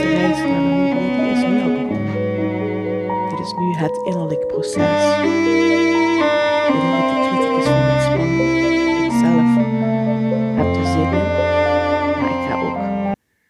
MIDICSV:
0, 0, Header, 1, 3, 480
1, 0, Start_track
1, 0, Tempo, 955414
1, 953, Time_signature, 6, 3, 24, 8
1, 2868, Tempo, 977199
1, 4308, Tempo, 940439
1, 4788, Tempo, 1008403
1, 5268, Tempo, 1065719
1, 5748, Tempo, 1117318
1, 6387, End_track
2, 0, Start_track
2, 0, Title_t, "Grand piano"
2, 0, Program_c, 0, 0
2, 0, Control_c, 0, 64, 127
2, 0, Note_on_c, 0, 37, 50
2, 0, Note_on_c, 0, 64, 37
2, 0, Note_on_c, 0, 68, 33
2, 0, Note_on_c, 0, 73, 33
2, 66, Note_off_c, 0, 68, 0
2, 119, Note_on_c, 0, 80, 44
2, 186, Note_off_c, 0, 73, 0
2, 243, Note_on_c, 0, 82, 32
2, 306, Note_off_c, 0, 80, 0
2, 356, Note_off_c, 0, 82, 0
2, 359, Note_on_c, 0, 80, 40
2, 482, Note_on_c, 0, 73, 38
2, 547, Note_off_c, 0, 80, 0
2, 596, Note_on_c, 0, 75, 33
2, 670, Note_off_c, 0, 73, 0
2, 715, Note_off_c, 0, 75, 0
2, 716, Note_on_c, 0, 73, 41
2, 834, Note_on_c, 0, 68, 41
2, 907, Note_off_c, 0, 73, 0
2, 935, Note_off_c, 0, 37, 0
2, 953, Note_off_c, 0, 68, 0
2, 956, Note_on_c, 0, 44, 46
2, 960, Control_c, 0, 64, 0
2, 962, Note_off_c, 0, 64, 0
2, 1028, Control_c, 0, 64, 127
2, 1077, Note_on_c, 0, 71, 38
2, 1195, Note_on_c, 0, 63, 44
2, 1266, Note_off_c, 0, 71, 0
2, 1313, Note_on_c, 0, 68, 35
2, 1385, Note_off_c, 0, 63, 0
2, 1430, Note_on_c, 0, 71, 40
2, 1504, Note_off_c, 0, 68, 0
2, 1555, Note_on_c, 0, 82, 47
2, 1624, Note_off_c, 0, 71, 0
2, 1672, Note_on_c, 0, 83, 37
2, 1747, Note_off_c, 0, 82, 0
2, 1793, Note_off_c, 0, 83, 0
2, 1796, Note_on_c, 0, 82, 46
2, 1916, Note_on_c, 0, 71, 42
2, 1987, Note_off_c, 0, 82, 0
2, 2042, Note_on_c, 0, 73, 40
2, 2106, Note_off_c, 0, 71, 0
2, 2157, Note_off_c, 0, 73, 0
2, 2160, Note_on_c, 0, 71, 41
2, 2279, Note_on_c, 0, 68, 42
2, 2345, Note_off_c, 0, 71, 0
2, 2370, Note_off_c, 0, 44, 0
2, 2391, Note_on_c, 0, 43, 57
2, 2392, Note_off_c, 0, 68, 0
2, 2396, Control_c, 0, 64, 0
2, 2459, Control_c, 0, 64, 127
2, 2516, Note_on_c, 0, 74, 42
2, 2630, Note_on_c, 0, 67, 44
2, 2701, Note_off_c, 0, 74, 0
2, 2743, Note_on_c, 0, 70, 39
2, 2819, Note_off_c, 0, 67, 0
2, 2866, Note_on_c, 0, 74, 40
2, 2937, Note_off_c, 0, 70, 0
2, 2985, Note_on_c, 0, 82, 49
2, 3059, Note_off_c, 0, 74, 0
2, 3101, Note_on_c, 0, 84, 38
2, 3180, Note_off_c, 0, 82, 0
2, 3221, Note_on_c, 0, 82, 47
2, 3225, Note_off_c, 0, 84, 0
2, 3344, Note_on_c, 0, 74, 41
2, 3417, Note_off_c, 0, 82, 0
2, 3465, Note_on_c, 0, 76, 43
2, 3536, Note_off_c, 0, 74, 0
2, 3583, Note_on_c, 0, 74, 44
2, 3585, Note_off_c, 0, 76, 0
2, 3694, Note_on_c, 0, 70, 44
2, 3775, Note_off_c, 0, 74, 0
2, 3806, Note_off_c, 0, 43, 0
2, 3820, Note_off_c, 0, 70, 0
2, 3820, Note_on_c, 0, 36, 52
2, 3834, Control_c, 0, 64, 0
2, 3927, Control_c, 0, 64, 127
2, 3943, Note_on_c, 0, 74, 42
2, 4063, Note_on_c, 0, 67, 42
2, 4138, Note_off_c, 0, 74, 0
2, 4187, Note_on_c, 0, 72, 39
2, 4257, Note_off_c, 0, 67, 0
2, 4303, Note_on_c, 0, 74, 41
2, 4378, Note_off_c, 0, 72, 0
2, 4425, Note_on_c, 0, 81, 47
2, 4497, Note_off_c, 0, 74, 0
2, 4543, Note_on_c, 0, 82, 37
2, 4616, Note_off_c, 0, 81, 0
2, 4663, Note_off_c, 0, 82, 0
2, 4664, Note_on_c, 0, 81, 43
2, 4781, Note_on_c, 0, 74, 43
2, 4854, Note_off_c, 0, 81, 0
2, 4901, Note_on_c, 0, 76, 43
2, 4970, Note_off_c, 0, 74, 0
2, 5018, Note_on_c, 0, 74, 44
2, 5020, Note_off_c, 0, 76, 0
2, 5137, Note_on_c, 0, 72, 40
2, 5215, Note_off_c, 0, 74, 0
2, 5244, Note_off_c, 0, 36, 0
2, 5261, Note_on_c, 0, 41, 56
2, 5263, Note_off_c, 0, 72, 0
2, 5273, Control_c, 0, 64, 0
2, 5338, Control_c, 0, 64, 127
2, 5386, Note_on_c, 0, 77, 47
2, 5505, Note_on_c, 0, 67, 46
2, 5576, Note_off_c, 0, 77, 0
2, 5625, Note_on_c, 0, 72, 39
2, 5697, Note_off_c, 0, 67, 0
2, 5748, Note_on_c, 0, 77, 36
2, 5817, Note_off_c, 0, 72, 0
2, 5863, Note_on_c, 0, 81, 41
2, 5936, Note_off_c, 0, 77, 0
2, 5980, Note_on_c, 0, 82, 33
2, 6055, Note_off_c, 0, 81, 0
2, 6102, Note_off_c, 0, 82, 0
2, 6106, Note_on_c, 0, 81, 44
2, 6222, Note_on_c, 0, 77, 36
2, 6298, Note_off_c, 0, 81, 0
2, 6348, Note_on_c, 0, 79, 36
2, 6387, Note_off_c, 0, 41, 0
2, 6387, Note_off_c, 0, 77, 0
2, 6387, Note_off_c, 0, 79, 0
2, 6387, End_track
3, 0, Start_track
3, 0, Title_t, "Cello"
3, 0, Program_c, 1, 42
3, 0, Note_on_c, 1, 63, 73
3, 226, Note_on_c, 1, 61, 68
3, 233, Note_off_c, 1, 63, 0
3, 464, Note_on_c, 1, 59, 79
3, 472, Note_off_c, 1, 61, 0
3, 950, Note_off_c, 1, 59, 0
3, 955, Note_on_c, 1, 54, 64
3, 1659, Note_off_c, 1, 54, 0
3, 2394, Note_on_c, 1, 62, 76
3, 2630, Note_on_c, 1, 64, 81
3, 2637, Note_off_c, 1, 62, 0
3, 3110, Note_on_c, 1, 62, 83
3, 3118, Note_off_c, 1, 64, 0
3, 3348, Note_on_c, 1, 60, 85
3, 3355, Note_off_c, 1, 62, 0
3, 3824, Note_on_c, 1, 62, 79
3, 3832, Note_off_c, 1, 60, 0
3, 4072, Note_on_c, 1, 64, 80
3, 4079, Note_off_c, 1, 62, 0
3, 4548, Note_off_c, 1, 64, 0
3, 4551, Note_on_c, 1, 58, 82
3, 4794, Note_on_c, 1, 57, 69
3, 4802, Note_off_c, 1, 58, 0
3, 5274, Note_on_c, 1, 60, 73
3, 5281, Note_off_c, 1, 57, 0
3, 5509, Note_on_c, 1, 62, 76
3, 5516, Note_off_c, 1, 60, 0
3, 5986, Note_on_c, 1, 60, 67
3, 5993, Note_off_c, 1, 62, 0
3, 6226, Note_off_c, 1, 60, 0
3, 6232, Note_on_c, 1, 55, 73
3, 6387, Note_off_c, 1, 55, 0
3, 6387, End_track
0, 0, End_of_file